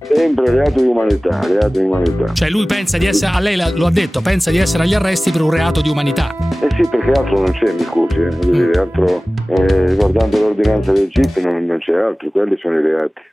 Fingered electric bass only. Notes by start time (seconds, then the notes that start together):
0.35 muted fingered electric bass stroke
0.47 G1
1.11 muted fingered electric bass stroke
1.30 G2
1.62 C3
1.93 G#1
2.07 A1
2.89 G1
3.21 A1
3.66 muted fingered electric bass stroke
3.85 E2
4.17 A2
4.49 G#1
4.62 A1
5.56 E1
6.20 muted fingered electric bass stroke
6.39 E2
6.71 A2
7.02 G#1
7.15 A1
8.11 E1
8.75 muted fingered electric bass stroke
8.94 E2
9.27 A2
9.58 D#1
9.70 E1
10.01 E1
10.65 B1
10.98 muted fingered electric bass stroke
11.16 E2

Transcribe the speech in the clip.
Sempre reato di umanità, reato di umanità. Cioè lui pensa di essere, a lei lo ha detto, pensa di essere agli arresti per un reato di umanità. Eh sì, perché altro non c'è, mi scusi, eh, dire, altro, eh, guardando l'ordinanza del GIP non, non c'è altro, quelli sono i reati.